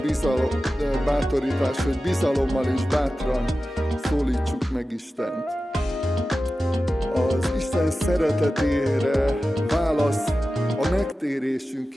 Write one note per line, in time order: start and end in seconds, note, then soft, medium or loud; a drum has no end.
0.00 3.16 G#4 medium
0.00 0.91 A#4 medium
0.00 0.91 D#5 medium
0.00 4.57 A#5 medium
0.08 0.27 D#1 loud
0.08 0.27 G#3 medium
0.08 0.27 A#3 medium
0.08 0.27 D#4 medium
0.08 0.27 G#4 loud
0.08 kick loud
0.08 closed hi-hat medium
0.08 shaker medium
0.23 0.31 G#3 medium
0.23 shaker medium
0.37 0.46 D#2 medium
0.37 0.55 G#3 medium
0.37 0.55 A#3 medium
0.37 0.56 D#4 medium
0.37 0.56 G#4 medium
0.37 muted clean electric guitar stroke soft
0.37 closed hi-hat medium
0.37 shaker medium
0.51 0.60 D#2 loud
0.51 0.60 A#3 medium
0.51 shaker medium
0.65 0.95 D#1 loud
0.65 0.84 G#3 loud
0.65 0.84 A#3 loud
0.65 0.84 D#4 loud
0.65 0.84 G#4 loud
0.65 kick loud
0.65 snare loud
0.65 clap loud
0.65 closed hi-hat medium
0.65 shaker medium
0.80 shaker soft
0.93 1.30 F#1 loud
0.93 1.39 G#3 medium
0.93 1.39 A#3 medium
0.93 1.02 C4 medium
0.93 1.39 C#4 medium
0.93 1.39 F#4 loud
0.93 3.18 C#5 medium
0.93 3.18 F#5 medium
0.93 closed hi-hat medium
0.93 shaker medium
1.08 shaker medium
1.22 1.30 F#4 medium
1.22 kick loud
1.22 closed hi-hat medium
1.22 shaker medium
1.37 shaker soft
1.50 1.69 F#2 medium
1.50 1.69 G#3 loud
1.50 1.69 A#3 loud
1.50 1.69 C#4 loud
1.50 1.69 F4 loud
1.50 muted clean electric guitar stroke soft
1.50 closed hi-hat medium
1.50 shaker medium
1.64 1.73 A#3 medium
1.64 shaker medium
1.78 1.97 C#2 medium
1.78 1.97 G#3 medium
1.78 1.97 A#3 medium
1.78 1.87 C4 medium
1.78 1.97 C#4 medium
1.78 1.97 F#4 loud
1.78 kick loud
1.78 snare loud
1.78 clap loud
1.78 closed hi-hat medium
1.78 shaker medium
1.93 muted clean electric guitar stroke soft
1.93 shaker medium
2.07 2.25 F#2 loud
2.07 2.25 G#3 medium
2.07 2.25 A#3 medium
2.07 2.25 C#4 medium
2.07 2.25 G#4 loud
2.07 closed hi-hat medium
2.07 shaker medium
2.21 2.29 A#3 medium
2.21 shaker medium
2.35 2.54 F#1 loud
2.35 2.53 G#3 medium
2.35 2.54 A#3 medium
2.35 2.54 C#4 medium
2.35 2.54 F#4 loud
2.35 kick loud
2.35 closed hi-hat medium
2.35 shaker medium
2.49 2.58 G#3 medium
2.49 shaker medium
2.63 2.73 F#2 medium
2.63 2.82 G#3 medium
2.63 2.82 A#3 medium
2.63 2.82 C#4 medium
2.63 2.82 F#4 loud
2.63 muted clean electric guitar stroke soft
2.63 closed hi-hat medium
2.63 shaker medium
2.78 2.93 F#2 loud
2.78 2.86 A#3 medium
2.78 shaker medium
2.91 3.10 F#1 loud
2.91 3.10 G#3 loud
2.91 3.10 A#3 loud
2.91 3.10 C#4 loud
2.91 3.10 F#4 loud
2.91 kick loud
2.91 snare loud
2.91 clap loud
2.91 closed hi-hat medium
2.91 shaker medium
3.06 shaker soft
3.20 3.57 D#1 medium
3.20 3.65 G3 medium
3.20 3.65 A#3 medium
3.20 3.28 C4 medium
3.20 3.65 D#4 medium
3.20 4.60 G4 medium
3.20 3.66 G4 loud
3.20 4.60 A#4 medium
3.20 4.60 D#5 medium
3.20 closed hi-hat medium
3.20 shaker medium
3.34 shaker medium
3.48 3.57 D#4 medium
3.48 kick loud
3.48 closed hi-hat medium
3.48 shaker medium
3.63 shaker soft
3.76 3.95 D#2 medium
3.76 3.95 G3 loud
3.76 3.95 A#3 loud
3.76 3.95 D#4 loud
3.76 3.95 A#4 loud
3.76 muted clean electric guitar stroke soft
3.76 closed hi-hat medium
3.76 shaker medium
3.91 3.99 A#3 medium
3.91 shaker medium
4.05 4.35 A#1 medium
4.05 4.23 G3 medium
4.05 4.23 A#3 medium
4.05 4.13 C4 medium
4.05 4.24 D#4 medium
4.05 4.24 G4 loud
4.05 kick loud
4.05 snare loud
4.05 clap loud
4.05 closed hi-hat medium
4.05 shaker medium
4.19 muted clean electric guitar stroke soft
4.19 shaker medium
4.33 4.52 D#2 loud
4.33 4.52 G3 medium
4.33 4.52 A#3 medium
4.33 4.52 D#4 medium
4.33 4.52 G4 loud
4.33 closed hi-hat medium
4.33 shaker medium
4.47 4.56 A#3 medium
4.47 shaker medium
4.62 kick loud
4.62 snare medium
5.18 5.48 D#5 loud
5.47 5.76 F5 loud
5.74 5.93 F1 loud
5.74 11.12 G#3 medium
5.74 5.93 G#3 loud
5.74 7.99 C4 medium
5.74 5.93 C4 medium
5.74 7.99 F4 medium
5.74 5.83 F4 medium
5.74 5.93 F4 medium
5.74 5.93 G#4 loud
5.74 6.33 D#5 loud
5.74 kick loud
5.74 closed hi-hat medium
5.74 crash loud
5.74 shaker medium
5.89 shaker soft
6.03 6.22 F2 loud
6.03 6.21 G#3 medium
6.03 6.21 C4 medium
6.03 6.22 F4 medium
6.03 6.22 G#4 medium
6.03 muted clean electric guitar stroke soft
6.03 open hi-hat medium
6.03 shaker medium
6.17 6.26 A#3 medium
6.17 shaker medium
6.31 6.50 C2 medium
6.31 6.50 G#3 medium
6.31 6.40 C4 medium
6.31 6.50 C4 medium
6.31 6.50 F4 medium
6.31 6.50 G#4 medium
6.31 6.87 C5 loud
6.31 kick loud
6.31 snare loud
6.31 clap loud
6.31 closed hi-hat medium
6.31 shaker medium
6.45 muted clean electric guitar stroke soft
6.45 shaker medium
6.60 6.89 F2 loud
6.60 6.78 G#3 medium
6.60 6.78 C4 medium
6.60 6.78 F4 medium
6.60 6.78 G4 medium
6.60 open hi-hat medium
6.60 shaker medium
6.74 6.82 A#3 medium
6.74 shaker medium
6.88 7.06 F1 loud
6.88 7.06 G#3 loud
6.88 7.06 C4 medium
6.88 7.06 F4 medium
6.88 7.07 G4 loud
6.88 7.47 A#4 loud
6.88 kick loud
6.88 closed hi-hat medium
6.88 shaker medium
7.02 7.11 G#3 medium
7.02 shaker medium
7.16 7.25 F2 loud
7.16 7.35 G#3 medium
7.16 7.35 C4 medium
7.16 7.35 F4 medium
7.16 7.35 G#4 medium
7.16 muted clean electric guitar stroke soft
7.16 open hi-hat medium
7.16 shaker medium
7.30 7.46 F2 loud
7.30 7.39 A#3 medium
7.30 shaker medium
7.44 7.63 F1 loud
7.44 7.63 G#3 medium
7.44 7.63 C4 medium
7.44 7.63 F4 medium
7.44 7.63 G#4 medium
7.44 7.72 C5 loud
7.44 kick loud
7.44 snare loud
7.44 clap loud
7.44 closed hi-hat medium
7.44 shaker medium
7.59 shaker medium
7.73 7.91 F2 loud
7.73 7.91 G#3 medium
7.73 7.81 C4 medium
7.73 7.91 C4 medium
7.73 7.92 F4 medium
7.73 7.92 G#4 medium
7.73 7.86 D#5 loud
7.73 open hi-hat medium
7.73 shaker medium
7.87 shaker medium
8.01 8.20 G#1 loud
8.01 8.20 G#3 loud
8.01 8.09 G#3 medium
8.01 11.12 A#3 medium
8.01 8.20 A#3 medium
8.01 11.12 D#4 medium
8.01 8.20 D#4 medium
8.01 8.20 G#4 loud
8.01 8.54 D#5 loud
8.01 kick loud
8.01 closed hi-hat medium
8.01 shaker medium
8.15 shaker soft
8.29 8.48 G#2 loud
8.29 8.48 G#3 medium
8.29 8.48 A#3 medium
8.29 8.48 D#4 medium
8.29 8.48 G#4 medium
8.29 muted clean electric guitar stroke soft
8.29 open hi-hat medium
8.29 shaker medium
8.44 8.52 A#3 medium
8.44 shaker medium
8.57 8.76 D#2 loud
8.57 8.76 G#3 medium
8.57 8.76 A#3 medium
8.57 8.66 C4 medium
8.57 8.76 D#4 medium
8.57 8.76 A#4 medium
8.57 8.88 C5 loud
8.57 kick loud
8.57 snare medium
8.57 clap loud
8.57 closed hi-hat medium
8.57 shaker medium
8.72 muted clean electric guitar stroke soft
8.72 shaker medium
8.86 9.04 G#2 medium
8.86 9.04 G#3 medium
8.86 9.04 A#3 medium
8.86 9.05 D#4 medium
8.86 9.05 G#4 medium
8.86 9.16 A#4 loud
8.86 open hi-hat medium
8.86 shaker medium
9.00 9.09 A#3 medium
9.00 shaker medium
9.14 9.33 G#1 loud
9.14 9.33 G#3 loud
9.14 9.33 A#3 medium
9.14 9.33 D#4 medium
9.14 9.33 G4 loud
9.14 9.42 G#4 loud
9.14 kick loud
9.14 closed hi-hat medium
9.14 shaker medium
9.28 9.37 G#3 medium
9.28 shaker medium
9.43 9.52 G#2 loud
9.43 9.61 G#3 medium
9.43 9.61 A#3 medium
9.43 9.61 D#4 medium
9.43 9.72 A#4 loud
9.43 9.61 A#4 medium
9.43 muted clean electric guitar stroke soft
9.43 open hi-hat medium
9.43 shaker medium
9.57 9.66 G#2 loud
9.57 9.65 A#3 medium
9.57 shaker medium
9.71 9.89 G#1 loud
9.71 9.89 G#3 medium
9.71 9.89 A#3 medium
9.71 9.89 D#4 medium
9.71 9.90 G#4 medium
9.71 10.01 D#5 loud
9.71 kick loud
9.71 snare loud
9.71 clap loud
9.71 closed hi-hat medium
9.71 shaker medium
9.85 shaker medium
9.99 10.18 G#2 loud
9.99 10.18 G#3 medium
9.99 10.18 A#3 medium
9.99 10.08 C4 medium
9.99 10.18 D#4 medium
9.99 10.18 G#4 medium
9.99 10.29 F5 loud
9.99 open hi-hat medium
9.99 shaker medium
10.13 shaker medium
10.27 10.46 A#1 loud
10.27 10.46 G#3 loud
10.27 10.46 A#3 medium
10.27 10.46 D#4 medium
10.27 10.36 D#4 medium
10.27 10.46 G#4 loud
10.27 10.86 D#5 loud
10.27 kick loud
10.27 closed hi-hat medium
10.27 shaker medium
10.42 shaker soft
10.56 10.74 A#2 loud
10.56 10.74 G#3 medium
10.56 10.74 A#3 medium
10.56 10.74 D#4 medium
10.56 10.74 G#4 medium
10.56 muted clean electric guitar stroke soft
10.56 open hi-hat medium
10.56 shaker medium
10.70 10.78 A#3 medium
10.70 shaker medium
10.84 11.03 A#1 loud
10.84 11.02 G#3 medium
10.84 11.03 A#3 medium
10.84 10.92 C4 medium
10.84 11.03 D#4 medium
10.84 11.03 G4 medium
10.84 11.12 C5 loud
10.84 kick loud
10.84 snare loud
10.84 clap loud
10.84 closed hi-hat medium
10.84 shaker medium
10.98 muted clean electric guitar stroke soft
10.98 shaker medium